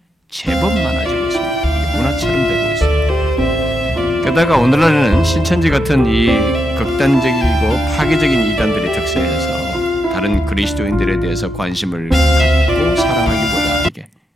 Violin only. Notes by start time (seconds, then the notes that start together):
0.46 F5
0.76 E5
1.05 D5
1.34 G5
1.63 F5
2.22 E5
2.81 D5
3.09 C5
3.39 E5
3.97 D5
4.26 C5
6.26 D5
6.54 E5
6.85 F5
7.13 A5
7.40 G5
7.71 F5
7.92 F5
8.00 E5
8.57 D5
8.86 E5
9.16 F5
12.12 F5
12.39 E5
12.69 D5
12.98 G5
13.27 F5
13.84 E5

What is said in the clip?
제법 많아지고 있습니다. 이게 문화처럼 되고 있어요. 게다가 오늘날에는 신천지 같은 이 극단적이고 파괴적인 이단들이 특세해서 다른 그리스도인들에 대해서 관심을 갖고 사랑하기보다 이게